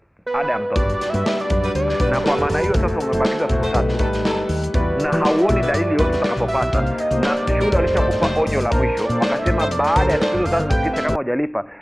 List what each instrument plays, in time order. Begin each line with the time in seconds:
0.27 analog synth lead B4
0.76 fretless electric bass G1, grand piano G3 D4 F#4 B4, analog synth lead D5, kick, closed hi-hat
0.89 closed hi-hat
1.01 snare, closed hi-hat
1.09 grand piano G3, analog synth lead E5
1.14 fretless electric bass G2, grand piano D4 F#4 B4, closed hi-hat
1.26 horn section G3 F#4 B4, snare
1.40 analog synth lead D5, closed hi-hat
1.50 fretless electric bass F#2, grand piano G3 D4 F#4 B4, kick, closed hi-hat
1.64 horn section G3 F#4 B4, closed hi-hat
1.75 fretless electric bass D2, analog synth lead D5, closed hi-hat
1.89 snare
1.99 fretless electric bass B1, grand piano G3 D4 F#4 B4, horn section G3 F#4 B4, kick, closed hi-hat
2.14 snare, closed hi-hat
2.24 horn section G3 F#4 B4, analog synth lead A4, snare
2.38 fretless electric bass E1, closed hi-hat
2.49 fretless electric bass F#1, analog synth lead B4, open hi-hat
2.63 fretless electric bass E1, closed hi-hat
2.74 fretless electric bass F#1, grand piano A3 E4 F#4 C5, analog synth lead A4, kick, closed hi-hat
2.88 closed hi-hat
3.00 closed hi-hat
3.12 fretless electric bass F#1, grand piano A3 E4 F#4 C5, closed hi-hat
3.24 horn section A3 F#4 C5, snare
3.39 closed hi-hat
3.49 fretless electric bass E1, grand piano A3 E4 F#4 C5, kick, closed hi-hat
3.63 horn section A3 F#4 C5, closed hi-hat
3.74 fretless electric bass B1, grand piano A3 D#4 G4 B4, kick, closed hi-hat
3.89 snare
3.99 fretless electric bass A1, horn section F#3 D#4 A4, grand piano G3 A3 D#4 B4, kick, closed hi-hat
4.13 snare, closed hi-hat
4.24 fretless electric bass G1, horn section F#3 D#4 A4, snare
4.49 fretless electric bass D#2, open hi-hat
4.63 closed hi-hat
4.74 fretless electric bass E2, grand piano G3 E4 F#4 D5, analog synth lead B4, kick, closed hi-hat
5.00 closed hi-hat
5.08 analog synth lead D5
5.12 fretless electric bass E3, grand piano G3 E4 F#4 B4, closed hi-hat
5.24 horn section G3 F#4 B4, snare
5.38 analog synth lead E5, closed hi-hat
5.49 fretless electric bass B2, grand piano G3 E4 F#4 D5, kick, closed hi-hat
5.63 horn section G3 F#4 B4, closed hi-hat
5.73 fretless electric bass G2, analog synth lead D5, closed hi-hat
5.99 fretless electric bass E2, grand piano G3 E4 F#4 D5, horn section G3 F#4 B4, analog synth lead B4, kick, closed hi-hat
6.13 snare, closed hi-hat
6.24 horn section G3 F#4 B4, analog synth lead D5, snare
6.36 fretless electric bass B1, closed hi-hat
6.47 fretless electric bass A1, analog synth lead E5, open hi-hat
6.61 fretless electric bass B1, closed hi-hat
6.73 fretless electric bass C2, grand piano A#3 D4 G4 C5, analog synth lead F5, kick, closed hi-hat
6.79 grand piano D#4
6.87 closed hi-hat
6.98 analog synth lead D#5, closed hi-hat
7.10 fretless electric bass C2, grand piano A#3 D4 G4 C5, closed hi-hat
7.18 grand piano D#4
7.23 horn section G3 D#4 A#4, analog synth lead D5, snare
7.37 closed hi-hat
7.47 fretless electric bass A#1, grand piano A#3 D#4 G4 C5, kick, closed hi-hat
7.61 horn section G3 D#4 A#4, closed hi-hat
7.72 fretless electric bass F1, grand piano A3 D#4 G4 D5, analog synth lead C5, kick, closed hi-hat
7.86 snare
7.97 fretless electric bass G1, horn section D#3 D4 A4, grand piano A3 D#4 G4 D5, kick, closed hi-hat
8.11 snare, closed hi-hat
8.22 fretless electric bass F1, horn section A3 G4 C5, snare
8.36 closed hi-hat
8.46 fretless electric bass G1, open hi-hat
8.61 closed hi-hat
8.72 fretless electric bass A#1, grand piano A#3 D4 C5 A5, analog synth lead A#4, kick, closed hi-hat
8.97 snare, closed hi-hat
9.05 analog synth lead D5
9.09 fretless electric bass A#2, grand piano A#3 D4 A4 C5, closed hi-hat
9.21 horn section A3 F4 C5, snare
9.36 analog synth lead E5, closed hi-hat
9.46 fretless electric bass A2, grand piano A#3 D4 A4 C5, kick, closed hi-hat
9.59 horn section A3 F4 C5, closed hi-hat
9.70 fretless electric bass F2, analog synth lead D5, closed hi-hat
9.84 snare, closed hi-hat
9.95 fretless electric bass D2, horn section A3 F4 C5, grand piano A#3 D4 A4 C5, analog synth lead A#4, kick, closed hi-hat
10.09 snare, closed hi-hat
10.20 horn section A3 F4 C5, analog synth lead D5, snare
10.34 fretless electric bass G1
10.45 fretless electric bass F1, analog synth lead F5, open hi-hat
10.59 fretless electric bass G1, closed hi-hat
10.70 fretless electric bass A1, grand piano A3 C4 G4 B4, analog synth lead G5, kick, closed hi-hat
10.84 closed hi-hat
10.93 analog synth lead E5, snare, closed hi-hat
11.08 fretless electric bass A1, grand piano A3 C4 G4 B4, closed hi-hat